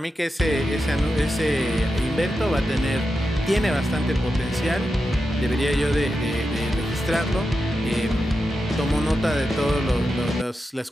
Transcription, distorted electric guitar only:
0.40 A2 E3 A3
0.61 A2 E3 A3
0.79 A2 E3 A3
0.99 A2 E3 A3
1.17 A2 E3 A3
1.38 A2 E3 A3
1.57 A2 E3 A3
1.77 A2 E3 A3
1.98 A2 E3 A3
2.18 A2 E3 A3
2.36 A2 E3 A3
2.58 A2 E3 A3
2.77 A2 E3 A3
2.96 A2 E3 A3
3.17 A2 E3 A3
3.38 A2 E3 A3
3.56 B2 F#3 B3
3.77 B2 F#3 B3
3.95 B2 F#3 B3
4.16 B2 F#3 B3
4.34 B2 F#3 B3
4.53 B2 F#3 B3
4.72 B2 F#3 B3
4.93 B2 F#3 B3
5.12 D3 A3 D4
5.31 D3 A3 D4
5.53 D3 A3 D4
5.72 D3 A3 D4
5.91 D3 A3 D4
6.13 D3 A3 D4
6.32 D3 A3 D4
6.54 D3 A3 D4
6.74 A2 E3 A3
6.92 A2 E3 A3
7.12 A2 E3 A3
7.31 A2 E3 A3
7.52 A2 E3 A3
7.72 A2 E3 A3
7.91 A2 E3 A3
8.11 A2 E3 A3
8.30 A2 E3 A3
8.50 A2 E3 A3
8.70 A2 E3 A3
8.90 A2 E3 A3
9.09 A2 E3 A3
9.30 A2 E3 A3
9.51 A2 E3 A3
9.69 A2 E3 A3
9.89 B2 F#3 B3
10.08 B2 F#3 B3
10.28 B2 F#3 B3

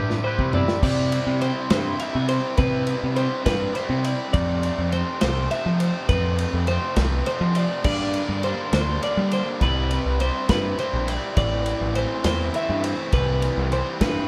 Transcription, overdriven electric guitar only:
Already playing: C3 G3 C4 E4
0.23 C3 G3 C4 E4
0.51 G3 C4 E4
0.82 C3 G3 C4 E4
1.11 G3 C4 E4
1.41 C3 G3 C4 E4
1.70 G3 C4 E4
2.00 C3 G3 C4 E4
2.29 G3 C4 E4
2.58 C3 G3 C4 E4
2.87 G3 C4 E4
3.16 C3 G3 C4 E4
3.45 G3 C4 E4
3.73 C3 G3 C4 E4
4.03 G3 C4 E4
4.32 F2 C3 F3 A3 C4
4.62 F3 A3 C4
4.91 C3 F3 A3 C4
5.21 F3 A3 C4
5.51 C3 F3 A3 C4
5.80 F3 A3 C4
6.09 F2 C3 F3 A3 C4
6.38 F3 A3 C4
6.67 C3 F3 A3 C4
6.96 F3 A3 C4
7.26 C3 F3 A3 C4
7.55 F3 A3 C4
7.85 G2 D3 G3 A#3 D4
8.15 G3 A#3 D4
8.44 D3 G3 A#3 D4
8.72 G3 A#3 D4
9.02 D3 G3 A#3 D4
9.32 G3 A#3 D4
9.60 C3 G3 C4 E4
9.91 G3 C4 E4
10.20 C3 G3 C4 E4
10.49 G3 C4 E4
10.77 C3 G3 C4 E4
11.07 G3 C4 E4
11.36 A2 E3 A3 C4 E4
11.65 A3 C4 E4
11.95 E3 A3 C4 E4
12.24 A3 C4 E4
12.54 E3 A3 C4 E4
12.83 A3 C4 E4
13.12 C3 E3 G3 C4 E4
13.42 G3 C4 E4
13.72 E3 G3 C4 E4
14.01 G3 C4 E4

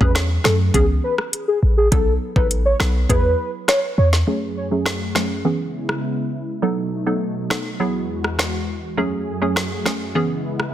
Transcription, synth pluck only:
0.01 F#3 A3 C#4 G#4
0.45 F#3 A3 C#4 G#4
0.74 E3 B3 C#4 G#4
1.92 F#3 B3 D#4 A4
2.36 F#3 B3 D#4 A4
2.80 F#3 B3 D#4 A4
3.09 F#3 B3 E4 G#4
4.27 F#3 A3 C#4 G#4
4.71 F#3 A3 C#4 G#4
5.15 F#3 A3 C#4 G#4
5.45 E3 B3 C#4 G#4
6.62 F#3 B3 D#4 A4
7.06 F#3 B3 D#4 A4
7.50 F#3 B3 D#4 A4
7.80 F#3 B3 E4 G#4
8.97 F#3 A3 C#4 G#4
9.42 F#3 A3 C#4 G#4
9.86 F#3 A3 C#4 G#4
10.15 E3 B3 C#4 G#4

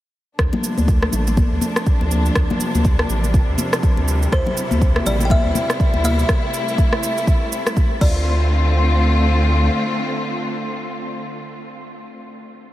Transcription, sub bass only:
0.39 D2
0.78 D2
1.13 A1
1.52 D2
2.01 D2
2.36 D2
2.75 D2
3.09 A1
3.48 D2
3.98 D2
4.32 D2
4.71 D2
5.06 A1
5.45 D2
5.94 D2
8.01 D2

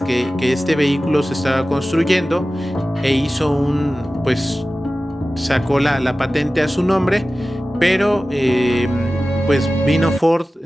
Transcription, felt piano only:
0.01 F#2
0.35 F#3
0.69 D4
1.03 F#3
1.37 F#2
1.71 A3
2.05 D4
2.40 F#3
2.75 A1
3.10 E2
3.44 C#4
3.78 E2
4.14 A1
4.49 A3
4.85 C#4
5.21 E2
5.56 B1
5.92 F#2
6.29 B3
6.66 F#2
7.02 B1
7.40 A3
7.75 B3
8.12 F#2
8.48 F#2
8.83 C#3
9.19 C#4
9.55 C#3
9.89 F#2

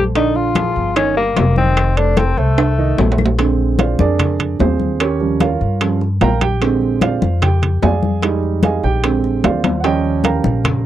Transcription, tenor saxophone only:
0.16 D#4
0.36 F4
0.97 C#4
1.17 A#3
1.57 C4
1.97 D4
2.18 C4
2.38 A3

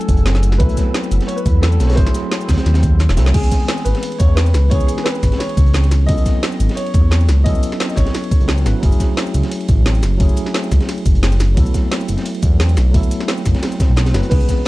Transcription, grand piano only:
Already playing: A4
0.58 B4
1.27 C#5
1.36 B4
1.61 A4
1.87 C#5
1.96 C5
3.33 G#4
3.85 B4
4.19 C#5
4.35 B4
4.70 C#5
4.87 G#4
5.04 B4
5.38 C#5
6.06 D#5
6.75 C#5
7.44 D#5
7.89 D#5
7.96 C#5
14.30 B4

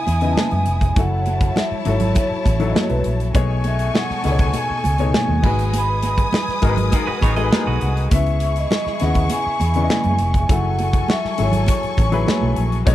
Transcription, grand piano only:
Already playing: C#3 B3 E4 D#5 E5
0.22 C#3 B3 E4 D#5
0.96 F#3 E4 F#4 A4
1.85 F#3 E4 F#4 A4
2.59 F#3 E4 F#4 A4
3.34 B2 A3 D#4 G#4 C#5
4.24 B2 A3 D#4 G#4 B4
4.32 C#5
4.99 B2 A3 D#4 G#4 C#5
5.43 G#3 D#4 F#4 B4
6.62 G#3 D#4 F#4 A#4
6.69 B4
7.22 B5
7.37 G#3 D#4 F#4 A4 G#5
7.44 B4
7.82 F#5
8.12 C#3 B3 E4 E5
9.01 C#3 B3 E4 D#5
9.75 C#3 B3 E4 D5
9.82 D#5
10.49 F#3 E4 G#4 A4
11.38 F#3 E4 G#4 A4
12.12 F#3 E4 G#4 B4
12.86 B2 G#3 A3 D#4 C#5

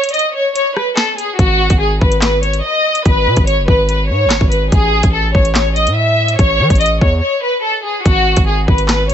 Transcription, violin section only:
Already playing: C#5
0.14 D#5
0.35 C#5
0.56 C#5
0.76 B4
0.97 A4
1.18 G#4
1.39 F#4
1.81 G#4
2.01 B4
2.22 B4
2.43 C#5
2.64 D#5
3.06 B4
3.47 C#5
3.68 B4
3.89 B4
4.10 C#5
4.51 B4
4.72 G#4
5.14 A4
5.35 C#5
5.56 C#5
5.76 D#5
5.97 E5
6.39 C#5
6.81 D#5
7.01 C#5
7.22 C#5
7.43 B4
7.64 A4
7.85 G#4
8.05 F#4
8.47 G#4
8.68 B4
8.89 B4
9.10 C#5

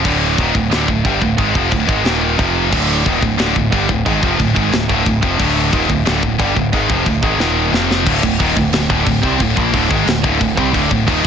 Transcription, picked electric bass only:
0.05 D1
0.39 D#1
0.55 D1
0.72 D1
0.88 D1
1.05 G1
1.22 D1
1.39 G#1
1.56 F1
1.72 D1
1.89 G#1
2.05 D#1
2.39 F1
2.73 D1
3.06 D#1
3.23 D1
3.39 D1
3.56 D1
3.73 G1
3.90 D1
4.06 G#1
4.23 F1
4.40 D1
4.57 G#1
4.73 D1
4.89 D1
5.07 D1
5.23 F1
5.40 D1
5.73 D#1
5.90 D1
6.07 D1
6.23 D1
6.40 G1
6.57 D1
6.73 G#1
6.90 F1
7.07 D1
7.23 G#1
7.39 D#1
7.73 F1
8.07 D1
8.24 D1
8.40 D#1
8.57 D1
8.74 D1
8.90 D1
9.07 D1
9.24 C2
9.40 D1
9.57 A#1
9.74 D1
9.91 G#1
10.07 D1
10.24 D1
10.41 D1
10.58 C2
10.74 D1
10.91 D1
11.08 D#1

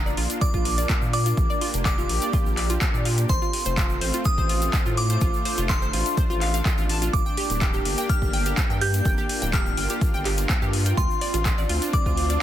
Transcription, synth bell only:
Already playing: A#5
0.41 D6
1.13 D6
1.85 D6
3.29 C6
4.25 D#6
4.97 D6
5.69 C6
7.13 D6
8.09 F6
8.81 G6
9.53 F6
10.97 C6
11.93 D6

